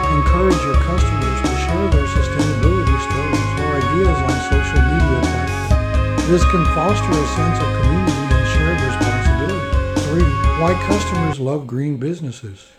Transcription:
<<
  \new Staff \with { instrumentName = "Soft synth lead" } { \time 4/4 \key cis \minor \tempo 4 = 127 cis'''4 dis'''8 cis'''8 e'''4. r8 | r4. cis'''4~ cis'''16 bis''8. cis'''8 | cis'''4 fis'''2~ fis'''8 r8 | r4. dis'''4~ dis'''16 cis'''8. dis'''8 |
r4. gis'''4~ gis'''16 fis'''8. gis'''8 | r4. cis'''4~ cis'''16 bis''4~ bis''16 | }
  \new Staff \with { instrumentName = "Clean electric guitar" } { \time 4/4 \key cis \minor cis''8 bis'4 cis''8 gis'8 gis'8 fis'8 e'8 | cis''8 bis'4 cis''8 gis'8 gis'4 fis'8 | cis''8 fis'4 gis'8 fis'8 e'8 fis'8 gis'8 | dis''8 bis'4 cis''8 gis'8 gis'4 fis'8 |
bis'8 gis'4 bis'8 gis'8 gis'8 fis'8 e'8 | cis''8 bis'4 cis''8 gis'8 gis'4 fis'8 | }
  \new Staff \with { instrumentName = "Transistor combo organ" } { \time 4/4 \key cis \minor <dis' e' gis' cis''>1 | <cis' fis' gis' cis''>1~ | <cis' fis' gis' cis''>1 | <bis dis' gis' dis''>1~ |
<bis dis' gis' dis''>2.~ <bis dis' gis' dis''>8 <cis' fis' gis'>8~ | <cis' fis' gis'>1 | }
  \new Staff \with { instrumentName = "Picked electric bass" } { \clef bass \time 4/4 \key cis \minor cis,8. bis,,8 r16 cis,8 gis,,8 bis,,8 cis,8 e,,8 | fis,,8 fis,,8 gis,,8 gis,,8. r16 fis,,8 gis,,8 e,,8 | fis,,8. e,,8 r16 fis,,8 cis,8 dis,8 e,8 fis,,8 | gis,,8 gis,,8 bis,,8 bis,,8. r16 gis,,8 bis,,8 gis,,8 |
gis,,8. fis,,8 r16 gis,,8 dis,8 fis,,8 gis,,8 fis,,8~ | fis,,8 fis,,8 fis,,8 gis,,8. r16 fis,,8 e,,8 fis,,8 | }
  \new DrumStaff \with { instrumentName = "Drums" } \drummode { \time 4/4 cymr8 <bd cymr>8 <cymr sn>8 <bd cymr>8 <bd cymr>8 <cymr sn>8 <cymr sn>8 cymr8 | <bd cymr>8 <bd cymr>8 <cymr sn>8 <bd cymr>8 <bd cymr>8 <cymr sn>8 <cymr sn>8 cymr8 | cymr8 <bd cymr>8 <cymr sn>8 <bd cymr>8 <bd cymr>8 <bd cymr sn>8 <cymr sn>8 <hho cymr>8 | <hhp bd cymr>8 <bd cymr>8 <cymr sn>8 <bd cymr>8 <bd cymr>8 cymr8 <cymr sn>8 cymr8 |
cymr8 <bd cymr>8 <cymr sn>8 <bd cymr>8 <bd cymr>8 <cymr sn>8 <cymr sn>8 <bd cymr>8 | cymr8 <bd cymr>8 <cymr sn>8 <bd cymr>8 <bd cymr>8 cymr8 <cymr sn>8 cymr8 | }
>>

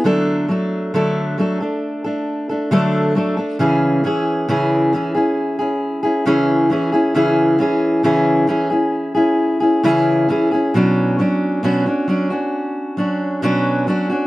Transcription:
\new Staff \with { instrumentName = "Steel-string acoustic guitar" } { \time 4/4 \key cis \phrygian \tempo 4 = 67 <d fis a d' a'>8 <fis a d' a'>8 <d fis a d' a'>8 <fis a d' a'>16 <a d' a'>8 <a d' a'>8 <a d' a'>16 <d fis a d' a'>8 <fis a d' a'>16 <a d' a'>16 | <cis e cis' e' gis'>8 <e cis' e' gis'>8 <cis e cis' e' gis'>8 <e cis' e' gis'>16 <cis' e' gis'>8 <cis' e' gis'>8 <cis' e' gis'>16 <cis e cis' e' gis'>8 <e cis' e' gis'>16 <cis' e' gis'>16 | <cis e cis' e' gis'>8 <e cis' e' gis'>8 <cis e cis' e' gis'>8 <e cis' e' gis'>16 <cis' e' gis'>8 <cis' e' gis'>8 <cis' e' gis'>16 <cis e cis' e' gis'>8 <e cis' e' gis'>16 <cis' e' gis'>16 | <b, fis cis' d' fis'>8 <fis cis' d' fis'>8 <b, fis cis' d' fis'>16 <cis' d' fis'>16 <fis cis' d' fis'>16 <cis' d' fis'>8. <fis cis' d' fis'>8 <b, fis cis' d' fis'>8 <fis cis' d' fis'>16 <cis' d' fis'>16 | }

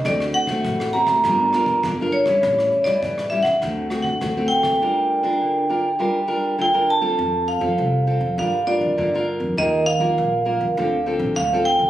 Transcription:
<<
  \new Staff \with { instrumentName = "Vibraphone" } { \time 4/4 \key g \minor \tempo 4 = 101 d''8 fis''4 bes''4. r8 cis''8~ | cis''8. d''8. e''16 fis''4 fis''8. g''8~ | g''2. g''8 a''8~ | a''8 f''4. f''8 d''4 r8 |
ees''8 f''2 r8 f''8 g''8 | }
  \new Staff \with { instrumentName = "Nylon-string guitar" } { \time 4/4 \key g \minor << { <a c' fis'>8. <a c' fis'>8. <a c' fis'>8 <d' f' bes'>8 <d' f' bes'>8 <d' f' bes'>16 <d' f' bes'>8 <g cis' e'>16~ | <g cis' e'>8. <g e'>8. <g cis' e'>16 r16 <a c' fis'>8 <a c' fis'>16 r16 <a c' fis'>16 <a c' fis'>8. | <d' f' bes'>8. <d' f' bes'>8. <d' f' bes'>16 r16 <d' f' bes'>16 r16 <d' f' bes'>8 <d' f' bes'>16 <d' f' bes'>8 <c' f' a'>16~ | <c' f' a'>8. <c' f' a'>8. <c' f' a'>8 <d' f' bes'>16 r16 <d' f' bes'>8 <d' f' bes'>16 <d' f' bes'>8. |
<bes f' bes'>8 r16 <bes f' bes'>8. <bes f' bes'>16 r16 <c' f' a'>16 r16 <c' f' a'>8 r16 <c' f' a'>8. | } \\ { d4 a,4 g4 d4 | a,4 e4 d4 a,4 | g4 d4 g4 d4 | f4 c4 g4 d4 |
ees4 bes,4 d4 a,4 | } >> }
  \new Staff \with { instrumentName = "Upright bass" } { \clef bass \time 4/4 \key g \minor d,8 r8 a,,4 g,,4 g,,4 | a,,8 r8 a,4 d,4 d,4 | r1 | f,8. f,16 c,8. f,16 g,8. d,16 g,8. f,16 |
ees,8. ees,16 bes,,8. ees,16 d,8. a,,16 d,8. d,16 | }
  \new DrumStaff \with { instrumentName = "Drums" } \drummode { \time 4/4 <hh bd ss>16 ss16 hh16 <bd ss>16 <hh bd>16 ss16 hh16 <bd ss>16 <hh bd ss>8 <hh ss>16 <hh bd>16 <hh bd ss>16 hh16 hh16 <hh bd ss>16 | <hh bd ss>16 ss16 hh16 <bd ss>16 <hh bd>16 <hh ss>16 hh16 <hh bd ss>16 <hh bd ss>8 <hh ss>16 <hh bd>16 <hh bd ss>8 hh16 <bd ss>16 | r4 r4 r4 r4 | r4 r4 r4 r4 |
r4 r4 r4 r4 | }
>>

